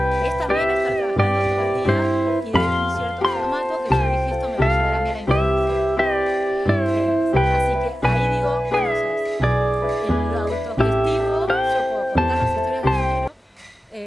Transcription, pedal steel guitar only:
0, 0, Header, 1, 2, 480
1, 0, Start_track
1, 0, Key_signature, 0, "major"
1, 0, Tempo, 686499
1, 1777, Time_signature, 4, 2, 24, 8
1, 9283, End_track
2, 0, Start_track
2, 0, Title_t, "Pedal steel guitar"
2, 0, Program_c, 0, 26
2, 0, Note_on_c, 0, 71, 74
2, 0, Note_on_c, 0, 79, 93
2, 322, Note_off_c, 0, 71, 0
2, 351, Note_on_c, 0, 76, 85
2, 357, Note_on_c, 0, 67, 65
2, 361, Note_off_c, 0, 79, 0
2, 714, Note_off_c, 0, 76, 0
2, 714, Note_on_c, 0, 74, 85
2, 800, Note_off_c, 0, 67, 0
2, 833, Note_off_c, 0, 74, 0
2, 835, Note_on_c, 0, 74, 90
2, 837, Note_on_c, 0, 67, 71
2, 1279, Note_off_c, 0, 67, 0
2, 1319, Note_on_c, 0, 72, 81
2, 1320, Note_off_c, 0, 74, 0
2, 1322, Note_on_c, 0, 64, 62
2, 1666, Note_off_c, 0, 72, 0
2, 1668, Note_off_c, 0, 64, 0
2, 1787, Note_on_c, 0, 84, 93
2, 1795, Note_on_c, 0, 77, 77
2, 2238, Note_off_c, 0, 77, 0
2, 2269, Note_on_c, 0, 81, 96
2, 2275, Note_off_c, 0, 84, 0
2, 2278, Note_on_c, 0, 72, 73
2, 2714, Note_off_c, 0, 81, 0
2, 2719, Note_off_c, 0, 72, 0
2, 2739, Note_on_c, 0, 79, 91
2, 2749, Note_on_c, 0, 72, 73
2, 3194, Note_off_c, 0, 72, 0
2, 3227, Note_off_c, 0, 79, 0
2, 3228, Note_on_c, 0, 69, 65
2, 3230, Note_on_c, 0, 77, 85
2, 3579, Note_off_c, 0, 69, 0
2, 3579, Note_off_c, 0, 77, 0
2, 3710, Note_on_c, 0, 67, 65
2, 3713, Note_on_c, 0, 76, 86
2, 4154, Note_off_c, 0, 67, 0
2, 4187, Note_off_c, 0, 76, 0
2, 4190, Note_on_c, 0, 74, 87
2, 4194, Note_on_c, 0, 67, 69
2, 4636, Note_off_c, 0, 67, 0
2, 4676, Note_off_c, 0, 74, 0
2, 4678, Note_on_c, 0, 64, 67
2, 4679, Note_on_c, 0, 72, 86
2, 5118, Note_off_c, 0, 64, 0
2, 5149, Note_on_c, 0, 79, 83
2, 5153, Note_on_c, 0, 71, 67
2, 5160, Note_off_c, 0, 72, 0
2, 5500, Note_off_c, 0, 79, 0
2, 5502, Note_off_c, 0, 71, 0
2, 5625, Note_on_c, 0, 71, 73
2, 5629, Note_on_c, 0, 80, 89
2, 6072, Note_off_c, 0, 71, 0
2, 6109, Note_on_c, 0, 68, 65
2, 6112, Note_on_c, 0, 76, 83
2, 6115, Note_off_c, 0, 80, 0
2, 6554, Note_off_c, 0, 68, 0
2, 6595, Note_on_c, 0, 68, 58
2, 6598, Note_off_c, 0, 76, 0
2, 6598, Note_on_c, 0, 74, 75
2, 7326, Note_off_c, 0, 68, 0
2, 7328, Note_off_c, 0, 74, 0
2, 7554, Note_on_c, 0, 67, 68
2, 7556, Note_on_c, 0, 76, 87
2, 7997, Note_off_c, 0, 76, 0
2, 7998, Note_off_c, 0, 67, 0
2, 8039, Note_on_c, 0, 72, 69
2, 8041, Note_on_c, 0, 79, 86
2, 8480, Note_off_c, 0, 72, 0
2, 8512, Note_off_c, 0, 79, 0
2, 8513, Note_on_c, 0, 72, 75
2, 8515, Note_on_c, 0, 81, 93
2, 8958, Note_off_c, 0, 72, 0
2, 8998, Note_off_c, 0, 81, 0
2, 8998, Note_on_c, 0, 72, 66
2, 9000, Note_on_c, 0, 79, 84
2, 9283, Note_off_c, 0, 72, 0
2, 9283, Note_off_c, 0, 79, 0
2, 9283, End_track
0, 0, End_of_file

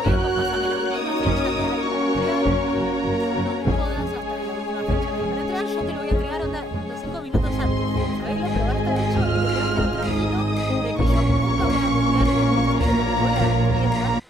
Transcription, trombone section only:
0, 0, Header, 1, 2, 480
1, 0, Start_track
1, 0, Key_signature, -5, "minor"
1, 0, Tempo, 599401
1, 50, Time_signature, 12, 3, 24, 8
1, 2449, Tempo, 611621
1, 7249, Tempo, 604839
1, 11238, End_track
2, 0, Start_track
2, 0, Title_t, "Trombone section"
2, 0, Program_c, 0, 61
2, 50, Note_on_c, 0, 66, 91
2, 754, Note_off_c, 0, 66, 0
2, 769, Note_on_c, 0, 63, 84
2, 1485, Note_off_c, 0, 63, 0
2, 1491, Note_on_c, 0, 61, 67
2, 2212, Note_off_c, 0, 61, 0
2, 2221, Note_on_c, 0, 58, 74
2, 2934, Note_off_c, 0, 58, 0
2, 2940, Note_on_c, 0, 56, 58
2, 5545, Note_off_c, 0, 56, 0
2, 5809, Note_on_c, 0, 60, 69
2, 6496, Note_off_c, 0, 60, 0
2, 6539, Note_on_c, 0, 56, 64
2, 7257, Note_off_c, 0, 56, 0
2, 7258, Note_on_c, 0, 65, 79
2, 7961, Note_off_c, 0, 65, 0
2, 7971, Note_on_c, 0, 63, 66
2, 8693, Note_on_c, 0, 61, 97
2, 8694, Note_off_c, 0, 63, 0
2, 10102, Note_off_c, 0, 61, 0
2, 10136, Note_on_c, 0, 58, 91
2, 10836, Note_off_c, 0, 58, 0
2, 10853, Note_on_c, 0, 58, 93
2, 11238, Note_off_c, 0, 58, 0
2, 11238, End_track
0, 0, End_of_file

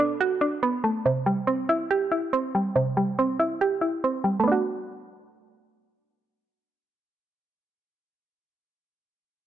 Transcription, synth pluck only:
0, 0, Header, 1, 2, 480
1, 0, Start_track
1, 0, Tempo, 425532
1, 1188, Time_signature, 4, 2, 24, 8
1, 10678, End_track
2, 0, Start_track
2, 0, Title_t, "Synth pluck"
2, 0, Program_c, 0, 84
2, 0, Note_on_c, 0, 47, 94
2, 0, Note_on_c, 0, 57, 84
2, 0, Note_on_c, 0, 59, 93
2, 0, Note_on_c, 0, 62, 91
2, 231, Note_on_c, 0, 66, 100
2, 451, Note_off_c, 0, 62, 0
2, 464, Note_on_c, 0, 62, 90
2, 471, Note_off_c, 0, 47, 0
2, 694, Note_off_c, 0, 59, 0
2, 705, Note_off_c, 0, 57, 0
2, 708, Note_on_c, 0, 59, 91
2, 946, Note_on_c, 0, 57, 79
2, 1186, Note_off_c, 0, 57, 0
2, 1186, Note_off_c, 0, 62, 0
2, 1187, Note_off_c, 0, 59, 0
2, 1189, Note_off_c, 0, 66, 0
2, 1191, Note_on_c, 0, 48, 89
2, 1424, Note_on_c, 0, 55, 82
2, 1661, Note_on_c, 0, 60, 83
2, 1907, Note_on_c, 0, 64, 89
2, 2150, Note_on_c, 0, 67, 99
2, 2372, Note_off_c, 0, 64, 0
2, 2386, Note_on_c, 0, 64, 81
2, 2389, Note_off_c, 0, 48, 0
2, 2615, Note_off_c, 0, 60, 0
2, 2626, Note_off_c, 0, 55, 0
2, 2629, Note_on_c, 0, 60, 90
2, 2873, Note_on_c, 0, 55, 79
2, 3108, Note_on_c, 0, 48, 92
2, 3336, Note_off_c, 0, 55, 0
2, 3348, Note_off_c, 0, 67, 0
2, 3350, Note_on_c, 0, 55, 85
2, 3581, Note_off_c, 0, 60, 0
2, 3587, Note_off_c, 0, 64, 0
2, 3595, Note_on_c, 0, 60, 88
2, 3829, Note_on_c, 0, 64, 86
2, 4074, Note_on_c, 0, 67, 104
2, 4288, Note_off_c, 0, 64, 0
2, 4302, Note_on_c, 0, 64, 86
2, 4308, Note_off_c, 0, 48, 0
2, 4543, Note_off_c, 0, 60, 0
2, 4548, Note_off_c, 0, 55, 0
2, 4556, Note_on_c, 0, 60, 87
2, 4784, Note_on_c, 0, 55, 79
2, 4958, Note_on_c, 0, 57, 81
2, 5003, Note_on_c, 0, 59, 77
2, 5024, Note_off_c, 0, 64, 0
2, 5025, Note_off_c, 0, 55, 0
2, 5030, Note_off_c, 0, 67, 0
2, 5032, Note_off_c, 0, 60, 0
2, 5049, Note_on_c, 0, 62, 76
2, 5094, Note_on_c, 0, 66, 88
2, 9908, Note_off_c, 0, 57, 0
2, 9953, Note_off_c, 0, 59, 0
2, 9998, Note_off_c, 0, 62, 0
2, 10044, Note_off_c, 0, 66, 0
2, 10678, End_track
0, 0, End_of_file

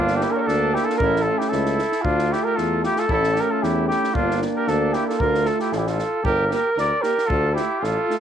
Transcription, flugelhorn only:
0, 0, Header, 1, 2, 480
1, 0, Start_track
1, 0, Key_signature, -1, "minor"
1, 0, Tempo, 525394
1, 900, Time_signature, 2, 2, 24, 8
1, 7492, End_track
2, 0, Start_track
2, 0, Title_t, "Flugelhorn"
2, 0, Program_c, 0, 56
2, 0, Note_on_c, 0, 65, 92
2, 145, Note_on_c, 0, 67, 82
2, 159, Note_off_c, 0, 65, 0
2, 285, Note_on_c, 0, 70, 86
2, 298, Note_off_c, 0, 67, 0
2, 322, Note_on_c, 0, 73, 64
2, 335, Note_off_c, 0, 70, 0
2, 348, Note_on_c, 0, 70, 86
2, 362, Note_off_c, 0, 73, 0
2, 425, Note_on_c, 0, 69, 97
2, 439, Note_off_c, 0, 70, 0
2, 674, Note_on_c, 0, 67, 90
2, 688, Note_off_c, 0, 69, 0
2, 769, Note_on_c, 0, 69, 84
2, 783, Note_off_c, 0, 67, 0
2, 884, Note_off_c, 0, 69, 0
2, 889, Note_on_c, 0, 70, 103
2, 1113, Note_on_c, 0, 69, 91
2, 1126, Note_off_c, 0, 70, 0
2, 1261, Note_on_c, 0, 67, 78
2, 1275, Note_off_c, 0, 69, 0
2, 1362, Note_on_c, 0, 69, 80
2, 1375, Note_off_c, 0, 67, 0
2, 1843, Note_on_c, 0, 65, 101
2, 1856, Note_off_c, 0, 69, 0
2, 2122, Note_on_c, 0, 67, 83
2, 2136, Note_off_c, 0, 65, 0
2, 2227, Note_on_c, 0, 70, 86
2, 2241, Note_off_c, 0, 67, 0
2, 2337, Note_on_c, 0, 69, 76
2, 2351, Note_off_c, 0, 70, 0
2, 2579, Note_off_c, 0, 69, 0
2, 2596, Note_on_c, 0, 67, 90
2, 2728, Note_on_c, 0, 69, 85
2, 2742, Note_off_c, 0, 67, 0
2, 2831, Note_off_c, 0, 69, 0
2, 2854, Note_on_c, 0, 69, 96
2, 3106, Note_on_c, 0, 70, 84
2, 3119, Note_off_c, 0, 69, 0
2, 3204, Note_on_c, 0, 69, 80
2, 3218, Note_off_c, 0, 70, 0
2, 3313, Note_on_c, 0, 67, 68
2, 3327, Note_off_c, 0, 69, 0
2, 3533, Note_off_c, 0, 67, 0
2, 3538, Note_on_c, 0, 67, 94
2, 3784, Note_on_c, 0, 65, 86
2, 3798, Note_off_c, 0, 67, 0
2, 4022, Note_off_c, 0, 65, 0
2, 4165, Note_on_c, 0, 70, 81
2, 4277, Note_on_c, 0, 69, 79
2, 4291, Note_off_c, 0, 70, 0
2, 4509, Note_on_c, 0, 67, 78
2, 4522, Note_off_c, 0, 69, 0
2, 4630, Note_off_c, 0, 67, 0
2, 4634, Note_on_c, 0, 69, 81
2, 4743, Note_on_c, 0, 70, 98
2, 4756, Note_off_c, 0, 69, 0
2, 4994, Note_on_c, 0, 69, 85
2, 5007, Note_off_c, 0, 70, 0
2, 5113, Note_off_c, 0, 69, 0
2, 5118, Note_on_c, 0, 67, 76
2, 5229, Note_on_c, 0, 69, 60
2, 5243, Note_off_c, 0, 67, 0
2, 5278, Note_on_c, 0, 67, 54
2, 5291, Note_off_c, 0, 69, 0
2, 5367, Note_on_c, 0, 69, 72
2, 5381, Note_off_c, 0, 67, 0
2, 5707, Note_off_c, 0, 69, 0
2, 5712, Note_on_c, 0, 70, 94
2, 5930, Note_off_c, 0, 70, 0
2, 5982, Note_on_c, 0, 70, 89
2, 6186, Note_off_c, 0, 70, 0
2, 6202, Note_on_c, 0, 74, 89
2, 6411, Note_on_c, 0, 70, 97
2, 6425, Note_off_c, 0, 74, 0
2, 6646, Note_on_c, 0, 69, 103
2, 6660, Note_off_c, 0, 70, 0
2, 6893, Note_off_c, 0, 69, 0
2, 6897, Note_on_c, 0, 67, 75
2, 7153, Note_on_c, 0, 69, 85
2, 7166, Note_off_c, 0, 67, 0
2, 7492, Note_off_c, 0, 69, 0
2, 7492, End_track
0, 0, End_of_file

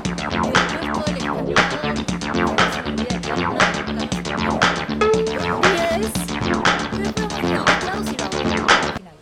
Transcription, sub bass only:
0, 0, Header, 1, 2, 480
1, 0, Start_track
1, 0, Key_signature, -1, "minor"
1, 0, Tempo, 508475
1, 49, Time_signature, 4, 2, 24, 8
1, 8473, End_track
2, 0, Start_track
2, 0, Title_t, "Sub bass"
2, 0, Program_c, 0, 38
2, 290, Note_on_c, 0, 38, 98
2, 474, Note_off_c, 0, 38, 0
2, 770, Note_on_c, 0, 38, 79
2, 954, Note_off_c, 0, 38, 0
2, 1249, Note_on_c, 0, 33, 78
2, 1433, Note_off_c, 0, 33, 0
2, 1729, Note_on_c, 0, 38, 89
2, 1913, Note_off_c, 0, 38, 0
2, 2209, Note_on_c, 0, 38, 96
2, 2393, Note_off_c, 0, 38, 0
2, 2690, Note_on_c, 0, 38, 77
2, 2874, Note_off_c, 0, 38, 0
2, 3169, Note_on_c, 0, 26, 91
2, 3353, Note_off_c, 0, 26, 0
2, 3649, Note_on_c, 0, 38, 90
2, 3833, Note_off_c, 0, 38, 0
2, 4130, Note_on_c, 0, 38, 97
2, 4313, Note_off_c, 0, 38, 0
2, 4609, Note_on_c, 0, 38, 78
2, 4793, Note_off_c, 0, 38, 0
2, 5088, Note_on_c, 0, 26, 91
2, 5273, Note_off_c, 0, 26, 0
2, 5571, Note_on_c, 0, 38, 92
2, 5754, Note_off_c, 0, 38, 0
2, 6050, Note_on_c, 0, 38, 95
2, 6234, Note_off_c, 0, 38, 0
2, 6530, Note_on_c, 0, 38, 79
2, 6714, Note_off_c, 0, 38, 0
2, 7010, Note_on_c, 0, 26, 93
2, 7194, Note_off_c, 0, 26, 0
2, 7489, Note_on_c, 0, 38, 90
2, 7673, Note_off_c, 0, 38, 0
2, 7970, Note_on_c, 0, 38, 98
2, 8154, Note_off_c, 0, 38, 0
2, 8473, End_track
0, 0, End_of_file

